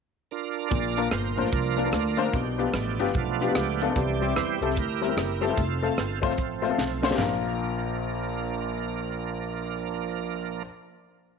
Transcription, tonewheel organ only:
0.31 1.08 D4 medium
0.31 0.69 F4 medium
0.31 0.69 A#4 medium
0.70 1.10 F4 medium
0.70 1.48 A#4 medium
0.70 1.08 D5 medium
1.11 1.51 F4 medium
1.11 1.53 C5 medium
1.36 1.89 F3 medium
1.36 1.90 A#3 soft
1.36 1.50 D4 medium
1.52 2.29 D4 medium
1.52 2.30 F4 medium
1.52 2.36 A#4 medium
2.35 3.12 D4 medium
2.35 3.12 G4 medium
2.60 3.92 F3 medium
2.60 3.93 A3 soft
2.60 3.93 B3 soft
3.17 3.55 D4 medium
3.17 3.41 F4 medium
3.42 3.48 F4 medium
3.56 3.93 D4 medium
3.56 3.95 G4 medium
3.96 4.59 E3 soft
3.96 4.59 G3 soft
3.96 4.60 C4 soft
3.96 4.35 G4 medium
3.96 4.34 D5 medium
4.36 4.77 E4 medium
4.36 4.77 G4 medium
4.36 4.78 C5 medium
4.78 5.55 E4 medium
4.78 5.55 G4 medium
4.78 5.46 A#4 medium
5.42 6.19 C4 medium
5.42 6.19 F4 medium
5.42 6.20 A4 medium
6.22 7.14 F3 medium
6.22 7.14 A3 soft
6.22 7.15 C4 medium
7.18 10.63 F3 medium
7.18 10.63 A#3 medium
7.18 10.63 D4 medium
7.18 10.62 A#4 medium

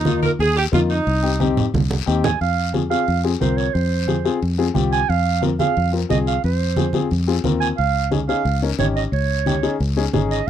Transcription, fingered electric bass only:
0.00 0.26 D#2 loud
0.39 0.66 D#2 medium
0.73 0.99 F2 loud
1.07 1.60 C2 loud
1.74 2.00 C2 medium
2.07 2.34 D#2 loud
2.41 2.94 F2 medium
3.08 3.35 F2 medium
3.42 3.68 C2 medium
3.75 4.29 F2 loud
4.42 4.69 F2 loud
4.76 5.03 C2 medium
5.09 5.63 F2 loud
5.77 6.04 F2 loud
6.11 6.37 C2 medium
6.44 6.98 F2 loud
7.12 7.38 F2 medium
7.45 7.72 D#2 medium
7.79 8.32 C#2 medium
8.45 8.72 C#2 medium
8.79 9.06 G#1 medium
9.12 9.66 C#2 medium
9.80 10.07 C#2 loud
10.14 10.41 G#1 medium

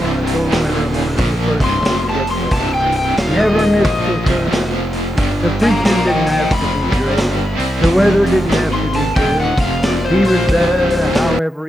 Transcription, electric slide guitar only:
1.64 2.07 C6 medium
2.09 2.30 A5 medium
2.31 2.52 C6 medium
2.53 2.74 A5 medium
2.74 2.96 G5 medium
2.97 3.18 G5 medium
3.19 3.39 F5 medium
3.39 4.69 D#5 medium
5.63 5.84 F5 medium
5.63 5.84 A#5 loud
5.85 6.05 F5 medium
5.85 6.06 A#5 medium
6.07 6.27 D#5 medium
6.07 6.29 G5 medium
6.30 6.50 D#5 medium
6.30 6.51 G5 medium
6.53 7.81 B5 medium
8.73 8.94 C6 medium
8.96 9.16 A5 medium
9.16 9.37 G5 medium
9.40 9.61 F#5 medium
9.61 9.82 F5 loud
9.84 10.04 D5 loud
10.05 10.26 C5 medium
10.28 11.39 C5 loud

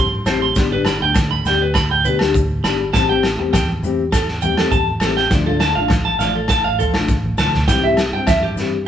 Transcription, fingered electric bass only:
0.00 0.22 G2 loud
0.26 0.54 A1 loud
0.56 0.99 G1 loud
1.01 1.43 D2 loud
1.45 2.60 D2 medium
2.64 2.92 G1 medium
2.94 3.36 A1 loud
3.38 3.80 E2 medium
3.83 4.97 E2 loud
5.01 5.29 A1 loud
5.31 5.73 D2 loud
5.75 6.17 A1 medium
6.21 7.35 A1 loud
7.37 7.66 D2 medium
7.68 8.11 C2 loud
8.13 8.54 G2 medium
8.56 8.87 G2 medium

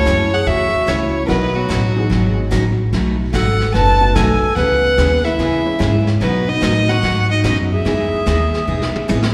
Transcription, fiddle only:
0.00 0.36 C#5 loud
0.34 0.48 F#5 loud
0.47 0.90 E5 loud
0.88 1.25 C#5 medium
1.26 1.30 A#4 medium
1.26 1.57 B4 medium
1.56 2.38 F#4 medium
3.33 3.71 F#5 loud
3.74 4.17 A5 loud
4.16 4.56 G#5 medium
4.57 5.26 F#5 loud
5.25 6.07 E5 loud
6.22 6.50 B4 medium
6.48 6.91 D#5 loud
6.89 7.30 F#5 loud
7.31 7.44 D#5 medium
7.45 7.57 D#5 medium
7.72 9.05 E5 medium

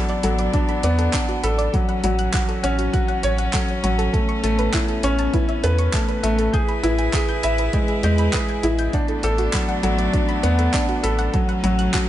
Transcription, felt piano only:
0.00 0.22 F#3 medium
0.00 0.54 D4 medium
0.00 1.44 A4 loud
0.23 0.52 F#3 loud
0.54 0.71 D4 medium
0.84 1.12 B3 loud
1.14 1.42 D4 medium
1.44 1.72 A4 loud
1.74 2.02 F#3 medium
2.04 2.32 F#3 loud
2.34 2.51 F#4 medium
2.64 2.92 C#4 loud
2.93 3.22 F#4 medium
3.24 3.52 C#5 loud
3.54 3.82 F#3 medium
3.84 4.12 F#3 loud
4.14 4.42 A3 medium
4.44 4.72 A3 loud
4.74 4.91 E4 medium
5.04 5.32 C#4 loud
5.34 5.62 E4 medium
5.64 5.92 B4 loud
5.94 6.22 A3 medium
6.23 6.52 A3 loud
6.54 6.71 G#4 medium
6.83 7.12 E4 loud
7.14 7.42 G#4 medium
7.44 7.72 E5 loud
7.74 8.02 G#3 medium
8.04 8.32 G#3 loud
8.34 8.51 G#4 medium
8.63 8.92 E4 loud
8.94 9.22 D4 medium
9.24 9.52 A4 loud
9.54 9.82 F#3 medium
9.83 10.12 F#3 loud
10.13 10.31 D4 medium
10.43 10.72 B3 loud
10.74 11.02 D4 medium
11.03 11.32 A4 loud
11.34 11.62 F#3 medium
11.64 11.92 F#3 loud
11.94 12.09 F#4 medium

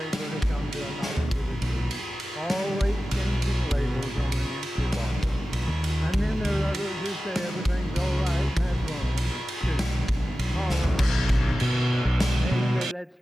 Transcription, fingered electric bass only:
1.31 1.44 B1 medium
1.61 1.87 B1 medium
3.12 3.62 B1 medium
3.71 3.97 B2 medium
4.17 4.43 B1 medium
4.78 5.16 B1 medium
5.23 5.35 B1 medium
5.52 5.65 B1 medium
5.68 6.06 D#2 medium
6.14 6.27 D2 medium
6.44 6.70 D2 medium
7.96 8.47 C#2 medium
8.57 8.82 B1 medium
9.02 9.28 B1 medium
9.63 10.01 B1 medium
10.09 10.22 B1 medium
10.39 10.52 B1 medium
10.54 10.68 D#2 medium
10.70 10.84 C#2 medium
10.85 10.99 B1 medium
11.00 11.51 B1 loud
11.61 11.99 B2 loud
12.05 12.43 B1 medium
12.51 12.76 B2 medium

